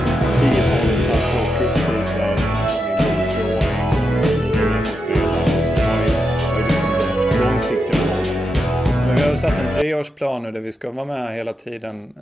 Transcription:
Already playing: E1 E2 B2 E3 G#3 B3 E4 F#4 E5 G#5
0.05 snare
0.21 B1 E2 B2 E3 G#3 B3 E4, high tom
0.37 high tom
0.51 E1 E2 B2 E3 G#3 B3 E4, mid tom
0.67 mid tom
0.82 E1, floor tom
0.98 floor tom
1.13 E1 E2, kick, crash
1.45 C#5, closed hi-hat
1.62 D5
1.75 F#1 F#2, snare, closed hi-hat
1.94 C#5
2.06 D5, closed hi-hat
2.36 A1 A2 E5, kick, closed hi-hat
2.54 snare
2.68 muted overdriven electric guitar stroke, closed hi-hat
2.88 E5
2.99 F#1 F#2, snare, closed hi-hat
3.30 C#5, closed hi-hat
3.61 E1 E2 B4, kick, closed hi-hat
3.92 B1 B2, kick, closed hi-hat
4.07 A4
4.23 E1 E2, snare, closed hi-hat
4.54 A1 A2 G#4, kick, closed hi-hat
4.85 F#4, muted overdriven electric guitar stroke, closed hi-hat
5.00 E4
5.15 E1 E2, kick, closed hi-hat
5.31 snare
5.46 E5, snare, closed hi-hat
5.75 A1 A2 D5, kick, closed hi-hat
5.86 D5
5.91 C#5
6.06 E1 E2 D5, kick, closed hi-hat
6.38 C#5, closed hi-hat
6.69 F#1 F#2, snare, closed hi-hat
6.99 B4, closed hi-hat
7.29 A1 A2 A4, kick, closed hi-hat
7.62 G#4, muted fretless electric bass stroke, muted overdriven electric guitar stroke, closed hi-hat
7.76 F#4
7.93 F#1 F#2, snare, closed hi-hat
8.24 closed hi-hat
8.55 E1 E2, kick, closed hi-hat
8.85 B1 B2, kick, closed hi-hat
9.17 E1 E2 F#5, snare, closed hi-hat
9.33 E5
9.45 F#1 D5, kick, closed hi-hat
9.49 F#2
9.77 E5, closed hi-hat

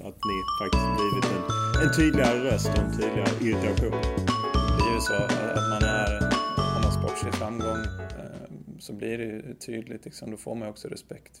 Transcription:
0.23 C#6
0.48 D6
0.72 B1 A3 D4 E4 C#5 B5, kick, closed hi-hat
0.98 C#6, closed hi-hat
1.12 B2
1.23 A3 D4 E4 D5, snare, clap, closed hi-hat
1.48 A2 E6, open hi-hat
1.74 B2 A3 D4 E4 C#5 F#6, kick, closed hi-hat
2.00 kick, closed hi-hat
2.14 B1 A3 D4 E4 C#5
2.25 snare, clap, closed hi-hat
2.50 G#1, open hi-hat
2.64 A3 D4 E4 C#5
2.76 A1, kick, closed hi-hat
3.01 A3 C#4 F#4 B4, closed hi-hat
3.15 A2
3.27 snare, clap, closed hi-hat
3.41 closed hi-hat
3.52 F#2 A3 C#4 F#4 B4, open hi-hat
3.77 A2, kick, closed hi-hat
3.92 A3 C#4 F#4 B4
4.03 kick, closed hi-hat
4.17 F#2, closed hi-hat
4.28 A2 C#6, snare, clap, closed hi-hat
4.43 A3 C#4 F#4 G#4
4.53 B1 A3 D4 E4 C#5 D6, kick, open hi-hat
4.68 A1, kick
4.79 B1 B5, kick, closed hi-hat
5.05 F#6, closed hi-hat
5.19 B2
5.30 A3 D4 E4 D5, snare, clap, closed hi-hat
5.55 A2 E6, open hi-hat
5.81 B2 A3 D4 E4 C#5 F#6, kick, closed hi-hat
6.07 kick, closed hi-hat
6.20 B1 A3 D4 E4 D5, closed hi-hat
6.32 C#6, snare, clap, closed hi-hat
6.57 F#1 A3 F#4 G#4 E5 D6, open hi-hat
6.83 F#1, kick, closed hi-hat
7.08 A3 F#4 G#4 F#5, closed hi-hat
7.22 F#2
7.33 snare, clap, closed hi-hat
7.59 E2 A3 F#4 G#4 E5 E6, open hi-hat
7.75 F#6
7.84 F#2, kick, closed hi-hat
7.98 A3 F#4 G#4 E5
8.10 kick, closed hi-hat
8.24 A2
8.35 F#2, snare, clap, closed hi-hat
8.49 A3 F#4 G#4 E5
8.60 B1, kick, open hi-hat
8.75 E1, kick

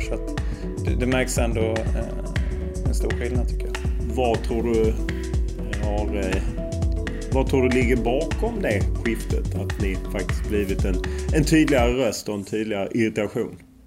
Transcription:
0.03 E1 A4, shaker
0.13 B4, muted conga
0.28 D4, shaker
0.37 F#1 F#3, finger snap, kick, muted conga, low conga, shaker
0.52 C#4, low conga, shaker
0.62 F#4, muted conga, high conga
0.77 F#2, high conga, shaker
0.87 F#3, kick, shaker
1.02 C#4, muted conga, shaker
1.12 F#1 C#4, finger snap, high conga, low conga
1.27 muted conga, shaker
1.37 kick, shaker
1.51 F#2, muted conga, shaker
1.61 F#4, high conga
1.76 F#1, finger snap, kick, low conga, shaker
1.86 F#3, kick, muted conga, shaker
2.01 F#1 C#4, shaker
2.11 C#4, muted conga
2.26 E3, shaker
2.36 C#2 C#4, finger snap, kick, muted conga, low conga, shaker
2.51 F#4, low conga, shaker
2.61 C#5, muted conga, high conga
2.75 G1, high conga, shaker
2.86 C#4, kick, shaker
3.00 F#4, muted conga, shaker
3.10 C#2, finger snap, high conga, low conga
3.25 muted conga, shaker
3.35 kick, high conga, shaker
3.50 G1, muted conga, shaker
3.60 F#4
3.75 C#2 C#4, finger snap, shaker
3.85 B3, kick, muted conga, shaker
4.00 C#2 F#4, shaker
4.10 E4, muted conga
4.24 C#4, shaker
4.34 B1 B3, finger snap, kick, closed hi-hat, muted conga, low conga, shaker
4.49 F#4, low conga, shaker
4.59 B4, muted conga, high conga
4.74 F#1, closed hi-hat, high conga, shaker
4.84 B3, kick, closed hi-hat, shaker
4.99 E4, muted conga, shaker
5.08 B1 F#4, finger snap, high conga, low conga
5.24 closed hi-hat, muted conga, shaker
5.34 kick, closed hi-hat, shaker
5.48 F#1, closed hi-hat, muted conga, shaker
5.58 B4, high conga
5.73 B1, finger snap, kick, closed hi-hat, low conga, shaker
5.83 B3, kick, closed hi-hat, muted conga, shaker
5.98 B1 E4, closed hi-hat, shaker
6.08 B3, muted conga
6.22 A3, closed hi-hat, shaker
6.32 E1 E4, finger snap, kick, closed hi-hat, muted conga, low conga, shaker
6.47 B4, low conga, shaker
6.57 E5, muted conga, high conga
6.72 E2, closed hi-hat, high conga, shaker
6.82 E4, kick, closed hi-hat, shaker
6.96 A4, muted conga, shaker
7.07 E1, finger snap, high conga, low conga
7.22 closed hi-hat, muted conga, shaker
7.32 kick, closed hi-hat, high conga, shaker
7.47 E2, closed hi-hat, muted conga, shaker
7.57 E5
7.71 E1, finger snap, closed hi-hat, shaker
7.81 E4, kick, closed hi-hat, muted conga, shaker
7.96 E1 A4, closed hi-hat, shaker
8.06 E4, muted conga
8.21 D4, closed hi-hat, shaker
8.31 F#1 F#3, finger snap, kick, closed hi-hat, muted conga, low conga, shaker
8.46 C#4, low conga, shaker
8.56 F#4, muted conga, high conga
8.71 F#2, closed hi-hat, high conga, shaker
8.80 F#3, kick, closed hi-hat, shaker
8.95 C#4, muted conga, shaker
9.05 F#1 C#4, finger snap, high conga, low conga
9.20 closed hi-hat, muted conga, shaker
9.30 kick, closed hi-hat, shaker
9.45 F#2, closed hi-hat, muted conga, shaker
9.55 F#4, high conga
9.69 F#1, finger snap, kick, closed hi-hat, low conga, shaker
9.80 F#3, kick, closed hi-hat, muted conga, shaker
9.94 F#1 C#4, closed hi-hat, shaker
10.04 F#3, muted conga
10.19 E3, closed hi-hat, shaker
10.29 C#2 C#4, finger snap, kick, closed hi-hat, muted conga, low conga, shaker
10.44 F#4, closed hi-hat, low conga, shaker
10.54 C#5, muted conga, high conga
10.69 G1, closed hi-hat, high conga, shaker
10.79 C#4, kick, closed hi-hat, shaker
10.93 F#4, closed hi-hat, muted conga, shaker
11.04 C#2 F#4, finger snap, high conga, low conga
11.19 closed hi-hat, muted conga, shaker
11.28 kick, closed hi-hat, high conga, shaker
11.43 G1, closed hi-hat, muted conga, shaker
11.53 C#4
11.68 B1 E4, finger snap, closed hi-hat, shaker
11.77 F#3, kick, closed hi-hat, muted conga, shaker

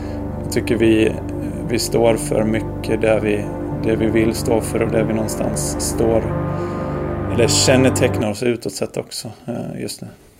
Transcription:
Already playing: G1 D2 D3 D4 F4 G4
1.23 C5
6.30 F3
7.44 D3

